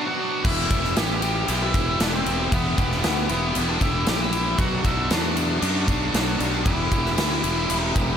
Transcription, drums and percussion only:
0.45 kick, crash
0.71 kick, ride
0.84 snare
0.96 snare, ride
1.22 ride
1.48 ride
1.74 kick, ride
2.00 snare, ride
2.26 ride
2.52 kick, ride
2.78 kick, ride
2.91 snare
3.04 snare, ride
3.29 ride
3.55 ride
3.81 kick, ride
4.07 snare, ride
4.33 ride
4.58 kick, ride
4.84 kick, ride
5.10 snare, ride
5.37 ride
5.62 ride
5.88 kick, ride
6.14 snare, ride
6.40 ride
6.66 kick, ride
6.92 kick, ride
7.06 snare
7.18 snare, ride
7.44 ride
7.70 ride
7.96 kick, ride

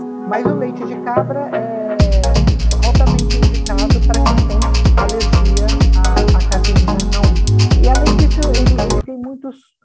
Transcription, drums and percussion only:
2.00 kick, shekere
2.12 shekere
2.24 closed hi-hat
2.35 shekere
2.47 kick, shekere
2.59 shekere
2.71 closed hi-hat
2.83 shekere
2.95 kick, shekere
3.07 shekere
3.19 closed hi-hat
3.30 shekere
3.43 kick, shekere
3.54 shekere
3.66 closed hi-hat
3.78 shekere
3.90 kick, shekere
4.02 shekere
4.14 closed hi-hat
4.26 shekere
4.37 kick, shekere
4.50 shekere
4.62 closed hi-hat
4.74 shekere
4.85 kick, shekere
4.98 shekere
5.09 closed hi-hat
5.20 shekere
5.33 kick, shekere
5.45 shekere
5.57 closed hi-hat
5.69 shekere
5.81 kick, shekere
5.93 shekere
6.05 closed hi-hat
6.17 shekere
6.28 kick, shekere
6.40 shekere
6.52 closed hi-hat
6.64 shekere
6.76 kick, shekere
6.88 shekere
7.00 closed hi-hat
7.12 shekere
7.23 kick, shekere
7.36 shekere
7.47 closed hi-hat
7.59 shekere
7.71 kick, shekere
7.83 shekere
7.95 closed hi-hat
8.06 shekere
8.19 kick, shekere
8.31 shekere
8.43 closed hi-hat
8.54 shekere
8.66 kick, shekere
8.78 shekere
8.90 closed hi-hat

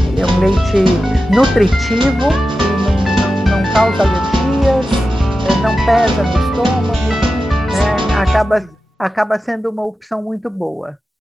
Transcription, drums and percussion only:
0.16 snare
0.22 snare
0.28 snare, hi-hat pedal
0.46 snare
0.51 snare
0.56 kick, snare
0.66 snare
0.74 snare
0.86 snare, hi-hat pedal
1.04 snare
1.15 kick, snare
1.33 snare
1.38 snare
1.43 snare, hi-hat pedal
1.61 snare
1.66 snare
1.71 kick, snare
1.81 snare
1.90 snare
1.95 snare
2.00 snare, hi-hat pedal
2.19 snare
2.30 kick, snare
2.48 snare
2.59 snare, hi-hat pedal
2.77 snare
2.83 snare
2.88 kick, snare
2.97 snare
3.06 snare
3.11 snare
3.17 snare, hi-hat pedal
3.35 snare
3.46 kick, snare
3.64 snare
3.70 snare
3.75 snare, hi-hat pedal
3.93 snare
3.99 snare
4.04 kick, snare
4.13 snare
4.22 snare
4.34 snare, hi-hat pedal
4.51 snare
4.62 kick, snare
4.81 snare
4.87 snare
4.92 snare, hi-hat pedal
5.09 snare
5.16 snare
5.21 kick, snare
5.30 snare
5.39 snare
5.44 snare
5.49 snare, hi-hat pedal
5.67 snare
5.78 kick, snare
5.96 snare
6.02 snare
6.07 snare, hi-hat pedal
6.25 snare
6.30 snare
6.36 kick, snare
6.54 snare
6.65 snare, hi-hat pedal
6.83 snare
6.94 kick, snare, crash
7.12 snare
7.22 kick, snare, hi-hat pedal
7.40 snare
7.51 kick, snare
7.69 snare
7.74 snare
7.80 kick, snare, hi-hat pedal
7.98 snare
8.08 kick, snare
8.27 kick, crash

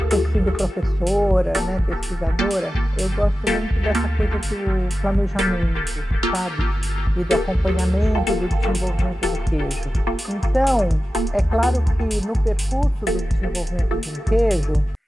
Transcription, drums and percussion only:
0.11 open hi-hat
0.35 kick
0.59 open hi-hat
0.83 kick
1.07 open hi-hat
1.31 kick
1.55 open hi-hat
1.79 kick
2.03 open hi-hat
2.27 kick
2.51 open hi-hat
2.75 kick
2.99 open hi-hat
3.23 kick
3.47 open hi-hat
3.71 kick
3.95 open hi-hat
4.19 kick
4.43 open hi-hat
4.67 kick
4.91 open hi-hat
5.15 kick
5.39 open hi-hat
5.63 kick
5.87 open hi-hat
6.11 kick
6.35 open hi-hat
6.59 kick
6.83 open hi-hat
7.07 kick
7.31 open hi-hat
7.55 kick
7.79 open hi-hat
8.03 kick
8.27 open hi-hat
8.51 kick, closed hi-hat
8.63 closed hi-hat
8.75 open hi-hat
8.87 closed hi-hat
8.99 kick, closed hi-hat
9.23 open hi-hat
9.35 closed hi-hat
9.47 kick, closed hi-hat
9.71 open hi-hat
9.83 closed hi-hat
9.95 kick, closed hi-hat
10.19 open hi-hat
10.31 closed hi-hat
10.43 kick, closed hi-hat
10.55 closed hi-hat
10.67 open hi-hat
10.79 closed hi-hat
10.91 kick, closed hi-hat
11.15 open hi-hat
11.27 closed hi-hat
11.39 kick, closed hi-hat
11.63 open hi-hat
11.75 closed hi-hat
11.87 kick, closed hi-hat
12.11 open hi-hat
12.23 closed hi-hat
12.35 kick, closed hi-hat
12.47 closed hi-hat
12.59 open hi-hat
12.71 closed hi-hat
12.83 kick, closed hi-hat
13.07 open hi-hat
13.19 closed hi-hat
13.31 kick, closed hi-hat
13.55 open hi-hat
13.67 closed hi-hat
13.79 kick, closed hi-hat
14.03 open hi-hat
14.15 closed hi-hat
14.27 kick, closed hi-hat
14.39 closed hi-hat
14.51 open hi-hat
14.63 closed hi-hat
14.75 kick, closed hi-hat

